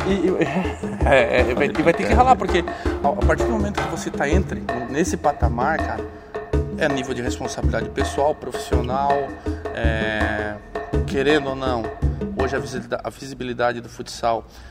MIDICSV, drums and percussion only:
0, 0, Header, 1, 4, 480
1, 0, Start_track
1, 0, Tempo, 367422
1, 2763, Time_signature, 12, 3, 24, 8
1, 16756, End_track
2, 0, Start_track
2, 0, Title_t, "Bombo"
2, 605, Note_on_c, 9, 37, 88
2, 736, Note_off_c, 9, 37, 0
2, 1328, Note_on_c, 9, 37, 36
2, 1328, Note_on_c, 9, 43, 104
2, 1458, Note_off_c, 9, 37, 0
2, 1458, Note_off_c, 9, 43, 0
2, 1557, Note_on_c, 9, 37, 80
2, 1687, Note_off_c, 9, 37, 0
2, 2532, Note_on_c, 9, 37, 82
2, 2663, Note_off_c, 9, 37, 0
2, 2771, Note_on_c, 9, 43, 102
2, 2901, Note_off_c, 9, 43, 0
2, 3496, Note_on_c, 9, 37, 90
2, 3627, Note_off_c, 9, 37, 0
2, 4218, Note_on_c, 9, 43, 105
2, 4349, Note_off_c, 9, 43, 0
2, 4455, Note_on_c, 9, 37, 81
2, 4586, Note_off_c, 9, 37, 0
2, 5176, Note_on_c, 9, 37, 34
2, 5307, Note_off_c, 9, 37, 0
2, 5645, Note_on_c, 9, 43, 99
2, 5775, Note_off_c, 9, 43, 0
2, 6125, Note_on_c, 9, 37, 99
2, 6255, Note_off_c, 9, 37, 0
2, 6850, Note_on_c, 9, 37, 72
2, 6981, Note_off_c, 9, 37, 0
2, 7081, Note_on_c, 9, 43, 104
2, 7211, Note_off_c, 9, 43, 0
2, 7327, Note_on_c, 9, 37, 32
2, 7458, Note_off_c, 9, 37, 0
2, 7560, Note_on_c, 9, 37, 97
2, 7691, Note_off_c, 9, 37, 0
2, 8289, Note_on_c, 9, 37, 70
2, 8420, Note_off_c, 9, 37, 0
2, 8532, Note_on_c, 9, 43, 89
2, 8663, Note_off_c, 9, 43, 0
2, 9012, Note_on_c, 9, 37, 86
2, 9143, Note_off_c, 9, 37, 0
2, 9734, Note_on_c, 9, 37, 68
2, 9865, Note_off_c, 9, 37, 0
2, 9979, Note_on_c, 9, 43, 97
2, 10109, Note_off_c, 9, 43, 0
2, 10222, Note_on_c, 9, 37, 32
2, 10352, Note_off_c, 9, 37, 0
2, 10468, Note_on_c, 9, 37, 97
2, 10598, Note_off_c, 9, 37, 0
2, 11170, Note_on_c, 9, 37, 70
2, 11301, Note_off_c, 9, 37, 0
2, 11415, Note_on_c, 9, 43, 90
2, 11546, Note_off_c, 9, 43, 0
2, 11892, Note_on_c, 9, 37, 93
2, 12022, Note_off_c, 9, 37, 0
2, 12620, Note_on_c, 9, 37, 69
2, 12750, Note_off_c, 9, 37, 0
2, 12852, Note_on_c, 9, 43, 100
2, 12982, Note_off_c, 9, 43, 0
2, 13088, Note_on_c, 9, 37, 29
2, 13219, Note_off_c, 9, 37, 0
2, 13338, Note_on_c, 9, 37, 91
2, 13469, Note_off_c, 9, 37, 0
2, 14050, Note_on_c, 9, 37, 80
2, 14181, Note_off_c, 9, 37, 0
2, 14288, Note_on_c, 9, 43, 93
2, 14418, Note_off_c, 9, 43, 0
2, 14759, Note_on_c, 9, 37, 96
2, 14889, Note_off_c, 9, 37, 0
2, 14997, Note_on_c, 9, 37, 31
2, 15127, Note_off_c, 9, 37, 0
2, 15471, Note_on_c, 9, 37, 72
2, 15602, Note_off_c, 9, 37, 0
2, 15720, Note_on_c, 9, 43, 101
2, 15851, Note_off_c, 9, 43, 0
2, 16196, Note_on_c, 9, 37, 94
2, 16327, Note_off_c, 9, 37, 0
2, 16435, Note_on_c, 9, 37, 34
2, 16565, Note_off_c, 9, 37, 0
2, 16682, Note_on_c, 9, 37, 33
2, 16756, Note_off_c, 9, 37, 0
2, 16756, End_track
3, 0, Start_track
3, 0, Title_t, "Djembe"
3, 4, Note_on_c, 9, 62, 84
3, 129, Note_on_c, 9, 63, 83
3, 134, Note_off_c, 9, 62, 0
3, 260, Note_off_c, 9, 63, 0
3, 365, Note_on_c, 9, 62, 80
3, 495, Note_off_c, 9, 62, 0
3, 597, Note_on_c, 9, 63, 58
3, 728, Note_off_c, 9, 63, 0
3, 839, Note_on_c, 9, 64, 74
3, 970, Note_off_c, 9, 64, 0
3, 1087, Note_on_c, 9, 62, 63
3, 1218, Note_off_c, 9, 62, 0
3, 1322, Note_on_c, 9, 63, 74
3, 1452, Note_off_c, 9, 63, 0
3, 1802, Note_on_c, 9, 62, 80
3, 1802, Note_on_c, 9, 64, 76
3, 1814, Note_on_c, 9, 63, 102
3, 1932, Note_off_c, 9, 62, 0
3, 1932, Note_off_c, 9, 64, 0
3, 1945, Note_off_c, 9, 63, 0
3, 2050, Note_on_c, 9, 63, 66
3, 2181, Note_off_c, 9, 63, 0
3, 2285, Note_on_c, 9, 62, 74
3, 2415, Note_off_c, 9, 62, 0
3, 2527, Note_on_c, 9, 62, 59
3, 2657, Note_off_c, 9, 62, 0
3, 2760, Note_on_c, 9, 63, 74
3, 2760, Note_on_c, 9, 64, 78
3, 2768, Note_off_c, 9, 63, 0
3, 2768, Note_on_c, 9, 63, 97
3, 2891, Note_off_c, 9, 64, 0
3, 2898, Note_off_c, 9, 63, 0
3, 3239, Note_on_c, 9, 62, 80
3, 3247, Note_on_c, 9, 63, 111
3, 3370, Note_off_c, 9, 62, 0
3, 3378, Note_off_c, 9, 63, 0
3, 3486, Note_on_c, 9, 63, 63
3, 3617, Note_off_c, 9, 63, 0
3, 3729, Note_on_c, 9, 64, 76
3, 3730, Note_on_c, 9, 63, 102
3, 3860, Note_off_c, 9, 63, 0
3, 3860, Note_off_c, 9, 64, 0
3, 3973, Note_on_c, 9, 62, 59
3, 4103, Note_off_c, 9, 62, 0
3, 4199, Note_on_c, 9, 63, 103
3, 4210, Note_off_c, 9, 63, 0
3, 4210, Note_on_c, 9, 62, 23
3, 4210, Note_on_c, 9, 63, 74
3, 4341, Note_off_c, 9, 62, 0
3, 4341, Note_off_c, 9, 63, 0
3, 4439, Note_on_c, 9, 63, 107
3, 4452, Note_on_c, 9, 62, 24
3, 4570, Note_off_c, 9, 63, 0
3, 4583, Note_off_c, 9, 62, 0
3, 4698, Note_on_c, 9, 62, 76
3, 4698, Note_on_c, 9, 64, 75
3, 4829, Note_off_c, 9, 62, 0
3, 4829, Note_off_c, 9, 64, 0
3, 4928, Note_on_c, 9, 63, 61
3, 4931, Note_on_c, 9, 62, 102
3, 5059, Note_off_c, 9, 63, 0
3, 5061, Note_off_c, 9, 62, 0
3, 5411, Note_on_c, 9, 62, 60
3, 5541, Note_off_c, 9, 62, 0
3, 5650, Note_on_c, 9, 63, 81
3, 5650, Note_on_c, 9, 64, 83
3, 5781, Note_off_c, 9, 63, 0
3, 5781, Note_off_c, 9, 64, 0
3, 5895, Note_on_c, 9, 62, 27
3, 6026, Note_off_c, 9, 62, 0
3, 6125, Note_on_c, 9, 62, 81
3, 6255, Note_off_c, 9, 62, 0
3, 6380, Note_on_c, 9, 63, 62
3, 6511, Note_off_c, 9, 63, 0
3, 6617, Note_on_c, 9, 64, 80
3, 6747, Note_off_c, 9, 64, 0
3, 6854, Note_on_c, 9, 62, 64
3, 6985, Note_off_c, 9, 62, 0
3, 7096, Note_on_c, 9, 63, 83
3, 7226, Note_off_c, 9, 63, 0
3, 7574, Note_on_c, 9, 62, 83
3, 7574, Note_on_c, 9, 64, 76
3, 7705, Note_off_c, 9, 62, 0
3, 7705, Note_off_c, 9, 64, 0
3, 7816, Note_on_c, 9, 63, 65
3, 7947, Note_off_c, 9, 63, 0
3, 8540, Note_on_c, 9, 63, 74
3, 8540, Note_on_c, 9, 64, 67
3, 8671, Note_off_c, 9, 63, 0
3, 8671, Note_off_c, 9, 64, 0
3, 8778, Note_on_c, 9, 62, 24
3, 8908, Note_off_c, 9, 62, 0
3, 9016, Note_on_c, 9, 62, 80
3, 9147, Note_off_c, 9, 62, 0
3, 9256, Note_on_c, 9, 63, 62
3, 9387, Note_off_c, 9, 63, 0
3, 9492, Note_on_c, 9, 64, 74
3, 9623, Note_off_c, 9, 64, 0
3, 9731, Note_on_c, 9, 62, 60
3, 9862, Note_off_c, 9, 62, 0
3, 9966, Note_on_c, 9, 63, 79
3, 10096, Note_off_c, 9, 63, 0
3, 10446, Note_on_c, 9, 62, 85
3, 10446, Note_on_c, 9, 64, 80
3, 10577, Note_off_c, 9, 62, 0
3, 10577, Note_off_c, 9, 64, 0
3, 10674, Note_on_c, 9, 63, 68
3, 10805, Note_off_c, 9, 63, 0
3, 11158, Note_on_c, 9, 62, 66
3, 11289, Note_off_c, 9, 62, 0
3, 11397, Note_on_c, 9, 63, 85
3, 11397, Note_on_c, 9, 64, 83
3, 11528, Note_off_c, 9, 63, 0
3, 11528, Note_off_c, 9, 64, 0
3, 11655, Note_on_c, 9, 62, 28
3, 11786, Note_off_c, 9, 62, 0
3, 11891, Note_on_c, 9, 62, 88
3, 12021, Note_off_c, 9, 62, 0
3, 12130, Note_on_c, 9, 63, 64
3, 12260, Note_off_c, 9, 63, 0
3, 12368, Note_on_c, 9, 64, 83
3, 12499, Note_off_c, 9, 64, 0
3, 12610, Note_on_c, 9, 62, 68
3, 12740, Note_off_c, 9, 62, 0
3, 12850, Note_on_c, 9, 63, 79
3, 12981, Note_off_c, 9, 63, 0
3, 13334, Note_on_c, 9, 62, 85
3, 13334, Note_on_c, 9, 64, 86
3, 13465, Note_off_c, 9, 62, 0
3, 13465, Note_off_c, 9, 64, 0
3, 13575, Note_on_c, 9, 63, 67
3, 13706, Note_off_c, 9, 63, 0
3, 14045, Note_on_c, 9, 62, 61
3, 14176, Note_off_c, 9, 62, 0
3, 14281, Note_on_c, 9, 63, 75
3, 14281, Note_on_c, 9, 64, 71
3, 14412, Note_off_c, 9, 63, 0
3, 14412, Note_off_c, 9, 64, 0
3, 14766, Note_on_c, 9, 62, 80
3, 14896, Note_off_c, 9, 62, 0
3, 15004, Note_on_c, 9, 62, 25
3, 15004, Note_on_c, 9, 63, 60
3, 15134, Note_off_c, 9, 62, 0
3, 15134, Note_off_c, 9, 63, 0
3, 15239, Note_on_c, 9, 64, 75
3, 15369, Note_off_c, 9, 64, 0
3, 15481, Note_on_c, 9, 62, 62
3, 15611, Note_off_c, 9, 62, 0
3, 15717, Note_on_c, 9, 62, 25
3, 15717, Note_on_c, 9, 63, 77
3, 15848, Note_off_c, 9, 62, 0
3, 15848, Note_off_c, 9, 63, 0
3, 15964, Note_on_c, 9, 62, 25
3, 16095, Note_off_c, 9, 62, 0
3, 16190, Note_on_c, 9, 62, 73
3, 16190, Note_on_c, 9, 64, 79
3, 16320, Note_off_c, 9, 62, 0
3, 16320, Note_off_c, 9, 64, 0
3, 16438, Note_on_c, 9, 62, 23
3, 16438, Note_on_c, 9, 63, 62
3, 16568, Note_off_c, 9, 62, 0
3, 16568, Note_off_c, 9, 63, 0
3, 16756, End_track
4, 0, Start_track
4, 0, Title_t, "Drums"
4, 123, Note_on_c, 9, 63, 55
4, 253, Note_off_c, 9, 63, 0
4, 359, Note_on_c, 9, 56, 54
4, 490, Note_off_c, 9, 56, 0
4, 844, Note_on_c, 9, 56, 56
4, 974, Note_off_c, 9, 56, 0
4, 1082, Note_on_c, 9, 63, 60
4, 1088, Note_on_c, 9, 56, 55
4, 1212, Note_off_c, 9, 63, 0
4, 1219, Note_off_c, 9, 56, 0
4, 1313, Note_on_c, 9, 63, 24
4, 1313, Note_on_c, 9, 64, 73
4, 1444, Note_off_c, 9, 63, 0
4, 1444, Note_off_c, 9, 64, 0
4, 1558, Note_on_c, 9, 63, 23
4, 1561, Note_on_c, 9, 56, 60
4, 1688, Note_off_c, 9, 63, 0
4, 1692, Note_off_c, 9, 56, 0
4, 2039, Note_on_c, 9, 63, 54
4, 2047, Note_on_c, 9, 56, 52
4, 2170, Note_off_c, 9, 63, 0
4, 2177, Note_off_c, 9, 56, 0
4, 2276, Note_on_c, 9, 63, 25
4, 2407, Note_off_c, 9, 63, 0
4, 2532, Note_on_c, 9, 56, 56
4, 2663, Note_off_c, 9, 56, 0
4, 2758, Note_on_c, 9, 64, 84
4, 2768, Note_on_c, 9, 56, 73
4, 2889, Note_off_c, 9, 64, 0
4, 2899, Note_off_c, 9, 56, 0
4, 2999, Note_on_c, 9, 63, 64
4, 3129, Note_off_c, 9, 63, 0
4, 3258, Note_on_c, 9, 56, 51
4, 3388, Note_off_c, 9, 56, 0
4, 3494, Note_on_c, 9, 63, 25
4, 3624, Note_off_c, 9, 63, 0
4, 3732, Note_on_c, 9, 63, 27
4, 3734, Note_on_c, 9, 56, 53
4, 3863, Note_off_c, 9, 63, 0
4, 3865, Note_off_c, 9, 56, 0
4, 3971, Note_on_c, 9, 63, 72
4, 3972, Note_on_c, 9, 56, 52
4, 4101, Note_off_c, 9, 63, 0
4, 4103, Note_off_c, 9, 56, 0
4, 4214, Note_on_c, 9, 64, 85
4, 4345, Note_off_c, 9, 64, 0
4, 4447, Note_on_c, 9, 56, 55
4, 4452, Note_on_c, 9, 64, 46
4, 4578, Note_off_c, 9, 56, 0
4, 4582, Note_off_c, 9, 64, 0
4, 4704, Note_on_c, 9, 64, 46
4, 4835, Note_off_c, 9, 64, 0
4, 4934, Note_on_c, 9, 56, 48
4, 4947, Note_on_c, 9, 64, 52
4, 5064, Note_off_c, 9, 56, 0
4, 5078, Note_off_c, 9, 64, 0
4, 5179, Note_on_c, 9, 63, 54
4, 5310, Note_off_c, 9, 63, 0
4, 5405, Note_on_c, 9, 56, 48
4, 5413, Note_on_c, 9, 63, 55
4, 5535, Note_off_c, 9, 56, 0
4, 5544, Note_off_c, 9, 63, 0
4, 5643, Note_on_c, 9, 56, 74
4, 5662, Note_on_c, 9, 64, 73
4, 5774, Note_off_c, 9, 56, 0
4, 5793, Note_off_c, 9, 64, 0
4, 5901, Note_on_c, 9, 63, 57
4, 6032, Note_off_c, 9, 63, 0
4, 6122, Note_on_c, 9, 56, 50
4, 6148, Note_on_c, 9, 63, 23
4, 6253, Note_off_c, 9, 56, 0
4, 6278, Note_off_c, 9, 63, 0
4, 6845, Note_on_c, 9, 56, 53
4, 6976, Note_off_c, 9, 56, 0
4, 7102, Note_on_c, 9, 63, 22
4, 7102, Note_on_c, 9, 64, 69
4, 7233, Note_off_c, 9, 63, 0
4, 7233, Note_off_c, 9, 64, 0
4, 7331, Note_on_c, 9, 56, 55
4, 7339, Note_on_c, 9, 63, 59
4, 7462, Note_off_c, 9, 56, 0
4, 7470, Note_off_c, 9, 63, 0
4, 7819, Note_on_c, 9, 56, 56
4, 7950, Note_off_c, 9, 56, 0
4, 8302, Note_on_c, 9, 56, 54
4, 8305, Note_on_c, 9, 63, 19
4, 8433, Note_off_c, 9, 56, 0
4, 8436, Note_off_c, 9, 63, 0
4, 8534, Note_on_c, 9, 56, 77
4, 8535, Note_on_c, 9, 64, 73
4, 8665, Note_off_c, 9, 56, 0
4, 8666, Note_off_c, 9, 64, 0
4, 8781, Note_on_c, 9, 63, 52
4, 8911, Note_off_c, 9, 63, 0
4, 9016, Note_on_c, 9, 63, 23
4, 9017, Note_on_c, 9, 56, 55
4, 9146, Note_off_c, 9, 63, 0
4, 9147, Note_off_c, 9, 56, 0
4, 9491, Note_on_c, 9, 56, 57
4, 9621, Note_off_c, 9, 56, 0
4, 9732, Note_on_c, 9, 56, 55
4, 9863, Note_off_c, 9, 56, 0
4, 9963, Note_on_c, 9, 63, 24
4, 9963, Note_on_c, 9, 64, 78
4, 10094, Note_off_c, 9, 63, 0
4, 10094, Note_off_c, 9, 64, 0
4, 10205, Note_on_c, 9, 56, 57
4, 10211, Note_on_c, 9, 63, 62
4, 10336, Note_off_c, 9, 56, 0
4, 10342, Note_off_c, 9, 63, 0
4, 10445, Note_on_c, 9, 63, 23
4, 10575, Note_off_c, 9, 63, 0
4, 10684, Note_on_c, 9, 56, 55
4, 10815, Note_off_c, 9, 56, 0
4, 11157, Note_on_c, 9, 56, 55
4, 11167, Note_on_c, 9, 63, 22
4, 11287, Note_off_c, 9, 56, 0
4, 11297, Note_off_c, 9, 63, 0
4, 11400, Note_on_c, 9, 56, 79
4, 11404, Note_on_c, 9, 64, 84
4, 11530, Note_off_c, 9, 56, 0
4, 11534, Note_off_c, 9, 64, 0
4, 11644, Note_on_c, 9, 63, 64
4, 11775, Note_off_c, 9, 63, 0
4, 11885, Note_on_c, 9, 56, 56
4, 11891, Note_on_c, 9, 63, 27
4, 12015, Note_off_c, 9, 56, 0
4, 12021, Note_off_c, 9, 63, 0
4, 12358, Note_on_c, 9, 56, 55
4, 12489, Note_off_c, 9, 56, 0
4, 12606, Note_on_c, 9, 56, 52
4, 12737, Note_off_c, 9, 56, 0
4, 12852, Note_on_c, 9, 63, 26
4, 12852, Note_on_c, 9, 64, 81
4, 12982, Note_off_c, 9, 63, 0
4, 12982, Note_off_c, 9, 64, 0
4, 13080, Note_on_c, 9, 63, 65
4, 13085, Note_on_c, 9, 56, 57
4, 13210, Note_off_c, 9, 63, 0
4, 13215, Note_off_c, 9, 56, 0
4, 13321, Note_on_c, 9, 63, 24
4, 13452, Note_off_c, 9, 63, 0
4, 13570, Note_on_c, 9, 56, 53
4, 13700, Note_off_c, 9, 56, 0
4, 14039, Note_on_c, 9, 63, 24
4, 14048, Note_on_c, 9, 56, 50
4, 14170, Note_off_c, 9, 63, 0
4, 14178, Note_off_c, 9, 56, 0
4, 14278, Note_on_c, 9, 63, 28
4, 14278, Note_on_c, 9, 64, 86
4, 14291, Note_on_c, 9, 56, 72
4, 14408, Note_off_c, 9, 63, 0
4, 14408, Note_off_c, 9, 64, 0
4, 14422, Note_off_c, 9, 56, 0
4, 14515, Note_on_c, 9, 63, 61
4, 14646, Note_off_c, 9, 63, 0
4, 14770, Note_on_c, 9, 56, 54
4, 14901, Note_off_c, 9, 56, 0
4, 14995, Note_on_c, 9, 63, 26
4, 15126, Note_off_c, 9, 63, 0
4, 15232, Note_on_c, 9, 63, 28
4, 15242, Note_on_c, 9, 56, 52
4, 15363, Note_off_c, 9, 63, 0
4, 15373, Note_off_c, 9, 56, 0
4, 15477, Note_on_c, 9, 56, 53
4, 15608, Note_off_c, 9, 56, 0
4, 15706, Note_on_c, 9, 63, 27
4, 15706, Note_on_c, 9, 64, 86
4, 15836, Note_off_c, 9, 63, 0
4, 15836, Note_off_c, 9, 64, 0
4, 15953, Note_on_c, 9, 56, 52
4, 15957, Note_on_c, 9, 63, 66
4, 16084, Note_off_c, 9, 56, 0
4, 16088, Note_off_c, 9, 63, 0
4, 16207, Note_on_c, 9, 63, 25
4, 16337, Note_off_c, 9, 63, 0
4, 16430, Note_on_c, 9, 56, 54
4, 16433, Note_on_c, 9, 64, 44
4, 16561, Note_off_c, 9, 56, 0
4, 16564, Note_off_c, 9, 64, 0
4, 16674, Note_on_c, 9, 63, 52
4, 16756, Note_off_c, 9, 63, 0
4, 16756, End_track
0, 0, End_of_file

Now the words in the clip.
E, e, é, é, vai, e vai ter que ralar, porque a, partir do momento que você está entre, nesse patamar, cara, é nível de responsabilidade pessoal, profissional, é, querendo ou não, hoje a visibilidade, a visibilidade do futsal